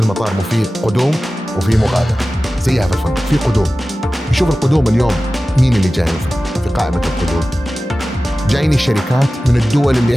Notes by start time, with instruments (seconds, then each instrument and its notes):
Already playing: reed electric piano F3 G3 C4 D4, analog synth pad G3 A#3 F4 A#4
0.02 reed electric piano G3, closed hi-hat
0.16 synth stab A#3 D4 F4 A4, closed hi-hat
0.26 reed electric piano F3, clap, closed hi-hat
0.40 closed hi-hat
0.51 reed electric piano D4, snare, closed hi-hat
0.64 closed hi-hat
0.75 reed electric piano F3, closed hi-hat, swell
0.89 closed hi-hat
0.99 reed electric piano A#3, snare, closed hi-hat
1.13 reed electric piano F3, snare, closed hi-hat
1.23 reed electric piano D4, snare, clap, closed hi-hat
1.37 reed electric piano A#3, closed hi-hat
1.48 reed electric piano D4, closed hi-hat
1.61 reed electric piano G3, closed hi-hat
1.71 808-style bass G1, analog synth pad G3 A#3 F4 A4, kick, closed hi-hat, crash, sub drop
1.85 snare, closed hi-hat
1.96 reed electric piano G3, closed hi-hat
2.09 kick, closed hi-hat
2.20 reed electric piano F3, snare, clap, closed hi-hat
2.34 kick, closed hi-hat
2.44 808-style bass G1, reed electric piano D4, snare, closed hi-hat
2.58 kick, closed hi-hat
2.68 808-style bass G2, reed electric piano F3, closed hi-hat
2.82 808-style bass G1, closed hi-hat
2.93 synth stab A#3 D4 F4 A4, reed electric piano C4, kick, closed hi-hat
3.06 808-style bass G1, reed electric piano C4, closed hi-hat
3.17 snare, clap, closed hi-hat
3.31 snare, closed hi-hat
3.41 808-style bass C2, reed electric piano D4, snare, closed hi-hat
3.55 808-style bass G1, closed hi-hat
3.65 808-style bass G1, kick, closed hi-hat
3.79 snare, closed hi-hat
3.89 reed electric piano G3, closed hi-hat
4.03 synth stab A#3 D4 F4 A4, kick, closed hi-hat
4.13 reed electric piano F3, snare, clap, closed hi-hat
4.27 kick, closed hi-hat
4.37 808-style bass G1, reed electric piano D4, closed hi-hat
4.51 closed hi-hat
4.62 808-style bass G2, reed electric piano F3, closed hi-hat
4.75 808-style bass G1, kick, closed hi-hat
4.86 reed electric piano C4, closed hi-hat
4.99 808-style bass G1, reed electric piano C4, closed hi-hat
5.10 snare, clap, closed hi-hat
5.24 closed hi-hat
5.34 808-style bass C2, reed electric piano D4, snare, closed hi-hat
5.48 808-style bass G1, closed hi-hat
5.58 808-style bass G1, analog synth pad C5, kick, closed hi-hat
5.72 snare, closed hi-hat
5.83 reed electric piano G3, closed hi-hat
5.96 kick, closed hi-hat
6.07 reed electric piano F3, snare, clap, closed hi-hat
6.21 kick, closed hi-hat
6.31 808-style bass G1, reed electric piano D4, closed hi-hat
6.45 snare, closed hi-hat
6.55 808-style bass G2, reed electric piano F3, kick, closed hi-hat
6.69 808-style bass G1, closed hi-hat
6.79 synth stab A#3 D4 F4 A4, reed electric piano C4, kick, closed hi-hat
6.93 808-style bass G1, reed electric piano C4, closed hi-hat
7.04 snare, clap, closed hi-hat
7.17 snare, closed hi-hat
7.28 808-style bass C2, reed electric piano D4, snare, closed hi-hat
7.42 808-style bass G1, closed hi-hat
7.52 808-style bass G1, kick, closed hi-hat
7.66 snare, closed hi-hat
7.76 reed electric piano G3, closed hi-hat
7.90 synth stab A#3 D4 F4 A4, kick, closed hi-hat
8.01 reed electric piano F3, snare, clap, closed hi-hat
8.14 kick, closed hi-hat
8.25 808-style bass G1, reed electric piano D4, snare, closed hi-hat
8.38 closed hi-hat
8.49 808-style bass E2, reed electric piano F3, closed hi-hat
8.63 kick, closed hi-hat
8.73 reed electric piano C4, closed hi-hat
8.87 reed electric piano C4, closed hi-hat
8.97 clap, closed hi-hat
9.11 closed hi-hat
9.22 synth stab A#3 D4 F4 C5, reed electric piano D4, snare, closed hi-hat
9.35 closed hi-hat
9.46 808-style bass G1, analog synth pad A4, kick, closed hi-hat
9.60 snare, closed hi-hat
9.70 reed electric piano G3, closed hi-hat
9.84 kick, closed hi-hat
9.94 reed electric piano F3, snare, clap, closed hi-hat
10.08 kick, closed hi-hat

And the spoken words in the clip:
المطار مو في قدوم وفي مغادرة. زيها في الفندق في قدوم. يشوف القدوم اليوم مين اللي في في قائمة القدوم؟ جايني شركات من الدول اللي